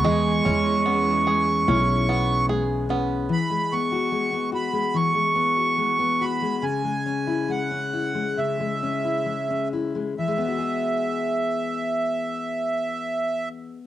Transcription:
<<
  \new Staff \with { instrumentName = "Accordion" } { \time 4/4 \key e \major \tempo 4 = 71 cis'''2. r4 | b''8 cis'''4 b''8 cis'''4. b''8 | gis''4 fis''4 e''4. r8 | e''1 | }
  \new Staff \with { instrumentName = "Five-string banjo" } { \time 4/4 \key e \major <gis gis'>8 cis'8 b8 gis'8 cis'8 b8 gis'8 b8 | r1 | r1 | r1 | }
  \new Staff \with { instrumentName = "Steel-string acoustic guitar" } { \time 4/4 \key e \major << { <b gis'>8 e'8 cis'4 e'8 cis'4 cis'8 | r8 b16 fis'8 b16 fis'4 b16 fis'8 b16 fis'8 | r8 cis'16 e'8 cis'16 e'4 cis'16 e'8 cis'16 e'8 | <gis b fis' gis'>1 | } \\ { e4. gis4. gis4 | e16 gis8. gis8. gis16 e16 gis8. gis8. gis16 | cis16 gis8. gis8. gis16 cis16 gis8. gis8. gis16 | e1 | } >> }
  \new Staff \with { instrumentName = "Cello" } { \clef bass \time 4/4 \key e \major gis2. r4 | r1 | r1 | r1 | }
  \new Staff \with { instrumentName = "Upright bass" } { \clef bass \time 4/4 \key e \major e,8 e,4. b,,2 | r1 | r1 | r1 | }
>>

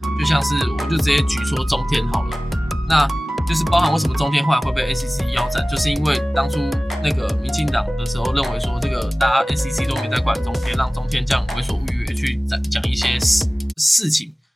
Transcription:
<<
  \new Staff \with { instrumentName = "Grand piano" } { \time 4/4 \key ees \minor \tempo 4 = 157 des'''8 ces'''8 ces'''8 des'''8 ees'''8. des'''8. f'''8 | ees'''8 ces'''4 des'''8 ees'''8 f'''8 ees'''8 r8 | des'''8 ces'''8 ces'''8 des'''8 ees'''8. des'''16 ces'''8 ces'''8 | ees''8 ces''4 des''8 ees''8 f''8 ees''8 r8 |
des''8 ces''8 ces''8 des''8 ees''8. des''8. f''8 | ees''8 ces''4 des''8 ees''8 f''8 ees''8 r8 | des''8 ces''8 ces''8 des''8 ees''8. des''16 ces''8 ces''8 | r1 |
r1 | }
  \new Staff \with { instrumentName = "Analog synth pad" } { \time 4/4 \key ees \minor <des des' ees' aes'>1 | <ees bes ges'>1 | <aes ces' ees'>1 | r1 |
r1 | r1 | r1 | r1 |
r1 | }
  \new Staff \with { instrumentName = "808-style bass" } { \clef bass \time 4/4 \key ees \minor des,4. des,4 des,8 des,4 | ees,,4. ees,,4 ees,,8 ees,,8 aes,,8~ | aes,,16 r8 aes,,8. aes,4 aes,,8 r4 | ees,,4 ges,,8 ees,,8. ges,,16 ees,,8 ees,,8 des,8~ |
des,4. des,4 des,8 des,4 | ees,,4. ees,,4 ees,,8 ees,,8 aes,,8~ | aes,,16 r8 aes,,8. aes,4 aes,,8 ees,8 aes,,8 | ees,,4 ges,,8 ees,,8. ges,,16 ees,,8 ees,,8 des,8~ |
des,4. des,4 des,8 des,4 | }
  \new DrumStaff \with { instrumentName = "Drums" } \drummode { \time 4/4 hh4 <hh ss>8 <hh bd>8 <hc hh>8 <hh bd>8 <hh bd>8 hh16 hh16 | <hh bd>4 <hh ss>8 <hh bd>8 <hc hh>8 <hh bd>8 <hh bd>8 hh16 hh16 | hh8. bd16 \tuplet 3/2 { hh16 r16 r16 <hh bd>16 hh16 hh16 } <hc hh>8 <hh bd>16 ss16 r4 | <hh bd>4 hh8 <hh bd>8 <hc hh>8 <hh bd>8 <hh bd>8 hh16 hh16 |
hh4 hh8 <hh bd>8 <hc hh>8 <hh bd>8 <hh bd>8 hh16 hh16 | <hh bd>4 hh8 <hh bd>8 <hc hh>8 <hh bd>8 <hh bd>8 hh16 hh16 | hh8. bd16 \tuplet 3/2 { hh16 r16 r16 <hh bd>16 hh16 hh16 } <hc hh>8 <hh bd>8 <hh bd>8 <hho bd>16 hc16 | <hh bd>4 hh8 <hh bd>8 <hc hh>8 <hh bd>8 <hh bd>8 hh16 hh16 |
hh4 hh8 <hh bd>8 <hc hh>8 <hh bd>8 <hh bd>8 hh16 hh16 | }
>>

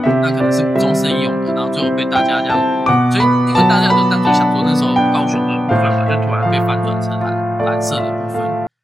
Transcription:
<<
  \new Staff \with { instrumentName = "Grand piano" } { \time 4/4 \key g \major \tempo 4 = 84 << { e''8 d''8 e''4 r4 g''8 a''8 | d'''8 b''8 a''8 b''8 a''4 g''4 | f''8 e''8 f''4 r8 d''8 e''8 f''8 | } \\ { g'2 r2 | fis''2 fis''2 | c''2 r2 | } >> }
  \new Staff \with { instrumentName = "Grand piano" } { \time 4/4 \key g \major c8 c'8 g8 c'8 e'8 c'8 e'8 c'8 | b,8 b8 fis8 b8 d'8 b8 d'8 b8 | a,8 a8 f8 a8 f'8 a8 f'8 a8 | }
>>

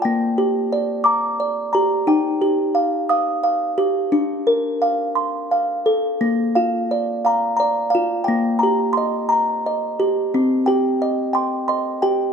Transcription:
\new Staff \with { instrumentName = "Music box" } { \time 6/8 \key bes \major \tempo 4. = 58 << { g''4. d'''4 bes''8 | g''4. f''4.~ | f''2~ f''8 r8 | r8 f''4 f''8 bes''8 f''8 |
g''8 bes''8 c'''8 bes''4 r8 | r8 g''4 g''8 c'''8 g''8 | } \\ { bes8 g'8 d''8 bes''8 d''8 g'8 | ees'8 g'8 f''8 ees'''8 f''8 g'8 | d'8 bes'8 f''8 c'''8 f''8 a'8 | bes8 f'8 d''8 bes''8 d''8 f'8 |
bes8 g'8 ees''8 bes''8 ees''8 g'8 | c'8 g'8 ees''8 c'''8 ees''8 g'8 | } >> }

